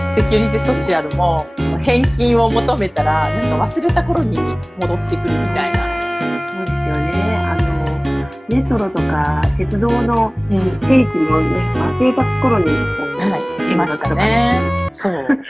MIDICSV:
0, 0, Header, 1, 5, 480
1, 0, Start_track
1, 0, Tempo, 924499
1, 1538, Time_signature, 4, 2, 24, 8
1, 7729, End_track
2, 0, Start_track
2, 0, Title_t, "Tenor saxophone"
2, 0, Program_c, 0, 66
2, 0, Note_on_c, 0, 61, 96
2, 1065, Note_off_c, 0, 61, 0
2, 1547, Note_on_c, 0, 63, 115
2, 2002, Note_off_c, 0, 63, 0
2, 2270, Note_on_c, 0, 66, 113
2, 2353, Note_off_c, 0, 66, 0
2, 2503, Note_on_c, 0, 65, 127
2, 3439, Note_off_c, 0, 65, 0
2, 3458, Note_on_c, 0, 65, 104
2, 4396, Note_off_c, 0, 65, 0
2, 5623, Note_on_c, 0, 68, 97
2, 6096, Note_on_c, 0, 66, 94
2, 6104, Note_off_c, 0, 68, 0
2, 6328, Note_off_c, 0, 66, 0
2, 6331, Note_on_c, 0, 68, 103
2, 6556, Note_off_c, 0, 68, 0
2, 6569, Note_on_c, 0, 70, 109
2, 6822, Note_on_c, 0, 71, 101
2, 6830, Note_off_c, 0, 70, 0
2, 7056, Note_off_c, 0, 71, 0
2, 7059, Note_on_c, 0, 68, 96
2, 7191, Note_off_c, 0, 68, 0
2, 7199, Note_on_c, 0, 70, 84
2, 7242, Note_off_c, 0, 70, 0
2, 7294, Note_on_c, 0, 73, 124
2, 7729, Note_off_c, 0, 73, 0
2, 7729, End_track
3, 0, Start_track
3, 0, Title_t, "Clean electric guitar"
3, 0, Program_c, 1, 27
3, 337, Note_on_c, 1, 61, 73
3, 341, Note_on_c, 1, 65, 87
3, 344, Note_on_c, 1, 68, 82
3, 415, Note_off_c, 1, 61, 0
3, 417, Note_off_c, 1, 65, 0
3, 419, Note_off_c, 1, 68, 0
3, 820, Note_on_c, 1, 61, 83
3, 824, Note_on_c, 1, 65, 89
3, 827, Note_on_c, 1, 68, 90
3, 897, Note_off_c, 1, 61, 0
3, 898, Note_off_c, 1, 65, 0
3, 900, Note_off_c, 1, 68, 0
3, 1299, Note_on_c, 1, 61, 87
3, 1305, Note_on_c, 1, 65, 89
3, 1308, Note_on_c, 1, 68, 92
3, 1376, Note_off_c, 1, 61, 0
3, 1379, Note_off_c, 1, 65, 0
3, 1381, Note_off_c, 1, 68, 0
3, 1776, Note_on_c, 1, 59, 80
3, 1780, Note_on_c, 1, 63, 82
3, 1785, Note_on_c, 1, 68, 94
3, 1854, Note_off_c, 1, 59, 0
3, 1857, Note_off_c, 1, 63, 0
3, 1859, Note_off_c, 1, 68, 0
3, 2259, Note_on_c, 1, 59, 74
3, 2265, Note_on_c, 1, 63, 73
3, 2268, Note_on_c, 1, 68, 91
3, 2336, Note_off_c, 1, 59, 0
3, 2339, Note_off_c, 1, 63, 0
3, 2341, Note_off_c, 1, 68, 0
3, 2739, Note_on_c, 1, 59, 86
3, 2744, Note_on_c, 1, 63, 84
3, 2751, Note_on_c, 1, 68, 104
3, 2816, Note_off_c, 1, 59, 0
3, 2818, Note_off_c, 1, 63, 0
3, 2822, Note_off_c, 1, 68, 0
3, 3221, Note_on_c, 1, 59, 83
3, 3227, Note_on_c, 1, 63, 86
3, 3231, Note_on_c, 1, 68, 85
3, 3297, Note_off_c, 1, 59, 0
3, 3300, Note_off_c, 1, 63, 0
3, 3302, Note_off_c, 1, 68, 0
3, 3702, Note_on_c, 1, 61, 65
3, 3707, Note_on_c, 1, 65, 83
3, 3708, Note_on_c, 1, 68, 79
3, 3777, Note_off_c, 1, 61, 0
3, 3780, Note_off_c, 1, 65, 0
3, 3781, Note_off_c, 1, 68, 0
3, 4179, Note_on_c, 1, 61, 87
3, 4184, Note_on_c, 1, 65, 81
3, 4188, Note_on_c, 1, 68, 89
3, 4256, Note_off_c, 1, 61, 0
3, 4258, Note_off_c, 1, 65, 0
3, 4260, Note_off_c, 1, 68, 0
3, 4659, Note_on_c, 1, 61, 86
3, 4662, Note_on_c, 1, 65, 96
3, 4665, Note_on_c, 1, 68, 87
3, 4735, Note_off_c, 1, 61, 0
3, 4737, Note_off_c, 1, 65, 0
3, 4738, Note_off_c, 1, 68, 0
3, 5139, Note_on_c, 1, 61, 79
3, 5143, Note_on_c, 1, 65, 88
3, 5144, Note_on_c, 1, 68, 88
3, 5215, Note_off_c, 1, 61, 0
3, 5217, Note_off_c, 1, 65, 0
3, 5218, Note_off_c, 1, 68, 0
3, 5615, Note_on_c, 1, 59, 76
3, 5620, Note_on_c, 1, 63, 77
3, 5625, Note_on_c, 1, 68, 92
3, 5693, Note_off_c, 1, 59, 0
3, 5696, Note_off_c, 1, 63, 0
3, 5698, Note_off_c, 1, 68, 0
3, 6099, Note_on_c, 1, 59, 84
3, 6102, Note_on_c, 1, 63, 96
3, 6107, Note_on_c, 1, 68, 89
3, 6175, Note_off_c, 1, 59, 0
3, 6177, Note_off_c, 1, 63, 0
3, 6179, Note_off_c, 1, 68, 0
3, 6577, Note_on_c, 1, 59, 86
3, 6581, Note_on_c, 1, 63, 91
3, 6588, Note_on_c, 1, 68, 105
3, 6654, Note_off_c, 1, 59, 0
3, 6656, Note_off_c, 1, 63, 0
3, 6659, Note_off_c, 1, 68, 0
3, 7053, Note_on_c, 1, 59, 76
3, 7057, Note_on_c, 1, 63, 94
3, 7061, Note_on_c, 1, 68, 92
3, 7132, Note_off_c, 1, 59, 0
3, 7133, Note_off_c, 1, 63, 0
3, 7135, Note_off_c, 1, 68, 0
3, 7538, Note_on_c, 1, 61, 68
3, 7542, Note_on_c, 1, 65, 84
3, 7547, Note_on_c, 1, 68, 79
3, 7614, Note_off_c, 1, 61, 0
3, 7616, Note_off_c, 1, 65, 0
3, 7618, Note_off_c, 1, 68, 0
3, 7729, End_track
4, 0, Start_track
4, 0, Title_t, "Fingered electric bass"
4, 0, Program_c, 2, 33
4, 0, Note_on_c, 2, 41, 93
4, 69, Note_off_c, 2, 41, 0
4, 102, Note_on_c, 2, 37, 94
4, 434, Note_off_c, 2, 37, 0
4, 587, Note_on_c, 2, 37, 97
4, 708, Note_off_c, 2, 37, 0
4, 827, Note_on_c, 2, 39, 86
4, 949, Note_off_c, 2, 39, 0
4, 972, Note_on_c, 2, 39, 85
4, 1051, Note_off_c, 2, 39, 0
4, 1063, Note_on_c, 2, 37, 91
4, 1477, Note_off_c, 2, 37, 0
4, 1547, Note_on_c, 2, 32, 99
4, 1751, Note_off_c, 2, 32, 0
4, 1787, Note_on_c, 2, 32, 100
4, 1908, Note_off_c, 2, 32, 0
4, 2025, Note_on_c, 2, 35, 94
4, 2147, Note_off_c, 2, 35, 0
4, 2169, Note_on_c, 2, 34, 96
4, 2249, Note_off_c, 2, 34, 0
4, 2509, Note_on_c, 2, 32, 91
4, 2712, Note_off_c, 2, 32, 0
4, 2749, Note_on_c, 2, 32, 87
4, 2869, Note_off_c, 2, 32, 0
4, 3467, Note_on_c, 2, 37, 86
4, 3671, Note_off_c, 2, 37, 0
4, 3708, Note_on_c, 2, 41, 103
4, 3911, Note_off_c, 2, 41, 0
4, 3944, Note_on_c, 2, 37, 95
4, 4274, Note_off_c, 2, 37, 0
4, 4423, Note_on_c, 2, 37, 88
4, 4545, Note_off_c, 2, 37, 0
4, 4665, Note_on_c, 2, 39, 80
4, 4787, Note_off_c, 2, 39, 0
4, 4812, Note_on_c, 2, 39, 81
4, 4890, Note_off_c, 2, 39, 0
4, 4903, Note_on_c, 2, 37, 87
4, 5317, Note_off_c, 2, 37, 0
4, 5382, Note_on_c, 2, 32, 87
4, 5588, Note_off_c, 2, 32, 0
4, 5624, Note_on_c, 2, 32, 102
4, 5745, Note_off_c, 2, 32, 0
4, 5862, Note_on_c, 2, 35, 91
4, 5984, Note_off_c, 2, 35, 0
4, 6003, Note_on_c, 2, 34, 97
4, 6085, Note_off_c, 2, 34, 0
4, 6338, Note_on_c, 2, 32, 98
4, 6545, Note_off_c, 2, 32, 0
4, 6575, Note_on_c, 2, 32, 90
4, 6700, Note_off_c, 2, 32, 0
4, 7297, Note_on_c, 2, 37, 102
4, 7504, Note_off_c, 2, 37, 0
4, 7537, Note_on_c, 2, 41, 89
4, 7729, Note_off_c, 2, 41, 0
4, 7729, End_track
5, 0, Start_track
5, 0, Title_t, "Drums"
5, 0, Note_on_c, 9, 42, 45
5, 52, Note_off_c, 9, 42, 0
5, 99, Note_on_c, 9, 36, 111
5, 100, Note_on_c, 9, 42, 75
5, 102, Note_on_c, 9, 37, 108
5, 151, Note_off_c, 9, 36, 0
5, 152, Note_off_c, 9, 42, 0
5, 154, Note_off_c, 9, 37, 0
5, 241, Note_on_c, 9, 42, 49
5, 293, Note_off_c, 9, 42, 0
5, 337, Note_on_c, 9, 42, 69
5, 389, Note_off_c, 9, 42, 0
5, 482, Note_on_c, 9, 42, 52
5, 534, Note_off_c, 9, 42, 0
5, 577, Note_on_c, 9, 42, 95
5, 629, Note_off_c, 9, 42, 0
5, 722, Note_on_c, 9, 42, 50
5, 774, Note_off_c, 9, 42, 0
5, 817, Note_on_c, 9, 42, 71
5, 869, Note_off_c, 9, 42, 0
5, 964, Note_on_c, 9, 42, 52
5, 1016, Note_off_c, 9, 42, 0
5, 1058, Note_on_c, 9, 37, 115
5, 1059, Note_on_c, 9, 36, 113
5, 1059, Note_on_c, 9, 42, 94
5, 1110, Note_off_c, 9, 37, 0
5, 1111, Note_off_c, 9, 36, 0
5, 1111, Note_off_c, 9, 42, 0
5, 1204, Note_on_c, 9, 42, 64
5, 1256, Note_off_c, 9, 42, 0
5, 1299, Note_on_c, 9, 42, 76
5, 1351, Note_off_c, 9, 42, 0
5, 1443, Note_on_c, 9, 42, 63
5, 1495, Note_off_c, 9, 42, 0
5, 1539, Note_on_c, 9, 42, 92
5, 1591, Note_off_c, 9, 42, 0
5, 1687, Note_on_c, 9, 42, 54
5, 1739, Note_off_c, 9, 42, 0
5, 1780, Note_on_c, 9, 42, 64
5, 1832, Note_off_c, 9, 42, 0
5, 1927, Note_on_c, 9, 42, 42
5, 1979, Note_off_c, 9, 42, 0
5, 2020, Note_on_c, 9, 42, 69
5, 2021, Note_on_c, 9, 36, 107
5, 2022, Note_on_c, 9, 37, 110
5, 2072, Note_off_c, 9, 36, 0
5, 2072, Note_off_c, 9, 42, 0
5, 2074, Note_off_c, 9, 37, 0
5, 2164, Note_on_c, 9, 42, 48
5, 2216, Note_off_c, 9, 42, 0
5, 2262, Note_on_c, 9, 42, 68
5, 2314, Note_off_c, 9, 42, 0
5, 2405, Note_on_c, 9, 42, 53
5, 2457, Note_off_c, 9, 42, 0
5, 2500, Note_on_c, 9, 42, 93
5, 2552, Note_off_c, 9, 42, 0
5, 2645, Note_on_c, 9, 42, 47
5, 2697, Note_off_c, 9, 42, 0
5, 2741, Note_on_c, 9, 42, 77
5, 2793, Note_off_c, 9, 42, 0
5, 2886, Note_on_c, 9, 42, 56
5, 2937, Note_off_c, 9, 42, 0
5, 2981, Note_on_c, 9, 36, 107
5, 2982, Note_on_c, 9, 37, 112
5, 2984, Note_on_c, 9, 42, 90
5, 3033, Note_off_c, 9, 36, 0
5, 3034, Note_off_c, 9, 37, 0
5, 3036, Note_off_c, 9, 42, 0
5, 3125, Note_on_c, 9, 42, 71
5, 3177, Note_off_c, 9, 42, 0
5, 3222, Note_on_c, 9, 42, 76
5, 3274, Note_off_c, 9, 42, 0
5, 3365, Note_on_c, 9, 42, 56
5, 3417, Note_off_c, 9, 42, 0
5, 3460, Note_on_c, 9, 42, 86
5, 3512, Note_off_c, 9, 42, 0
5, 3605, Note_on_c, 9, 42, 53
5, 3657, Note_off_c, 9, 42, 0
5, 3701, Note_on_c, 9, 42, 70
5, 3753, Note_off_c, 9, 42, 0
5, 3843, Note_on_c, 9, 42, 37
5, 3895, Note_off_c, 9, 42, 0
5, 3940, Note_on_c, 9, 36, 112
5, 3941, Note_on_c, 9, 42, 71
5, 3943, Note_on_c, 9, 37, 118
5, 3992, Note_off_c, 9, 36, 0
5, 3993, Note_off_c, 9, 42, 0
5, 3995, Note_off_c, 9, 37, 0
5, 4083, Note_on_c, 9, 42, 46
5, 4088, Note_on_c, 9, 37, 69
5, 4135, Note_off_c, 9, 42, 0
5, 4140, Note_off_c, 9, 37, 0
5, 4180, Note_on_c, 9, 42, 66
5, 4232, Note_off_c, 9, 42, 0
5, 4323, Note_on_c, 9, 42, 53
5, 4375, Note_off_c, 9, 42, 0
5, 4419, Note_on_c, 9, 42, 92
5, 4471, Note_off_c, 9, 42, 0
5, 4564, Note_on_c, 9, 42, 53
5, 4616, Note_off_c, 9, 42, 0
5, 4658, Note_on_c, 9, 42, 81
5, 4710, Note_off_c, 9, 42, 0
5, 4804, Note_on_c, 9, 42, 54
5, 4856, Note_off_c, 9, 42, 0
5, 4898, Note_on_c, 9, 37, 107
5, 4899, Note_on_c, 9, 36, 117
5, 4900, Note_on_c, 9, 42, 86
5, 4950, Note_off_c, 9, 37, 0
5, 4951, Note_off_c, 9, 36, 0
5, 4952, Note_off_c, 9, 42, 0
5, 5042, Note_on_c, 9, 42, 67
5, 5094, Note_off_c, 9, 42, 0
5, 5135, Note_on_c, 9, 42, 76
5, 5187, Note_off_c, 9, 42, 0
5, 5279, Note_on_c, 9, 42, 61
5, 5331, Note_off_c, 9, 42, 0
5, 7294, Note_on_c, 9, 42, 84
5, 7345, Note_off_c, 9, 42, 0
5, 7438, Note_on_c, 9, 42, 53
5, 7490, Note_off_c, 9, 42, 0
5, 7533, Note_on_c, 9, 42, 73
5, 7585, Note_off_c, 9, 42, 0
5, 7677, Note_on_c, 9, 42, 36
5, 7729, Note_off_c, 9, 42, 0
5, 7729, End_track
0, 0, End_of_file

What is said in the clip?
セキュリティソシアルも返金を求めたら、なんか忘れた頃に戻ってくるみたいな。うん、そうですよね。あの、メトロとか鉄道の定期もね、うん、忘れた頃にこう、はい、来ましたね。そう。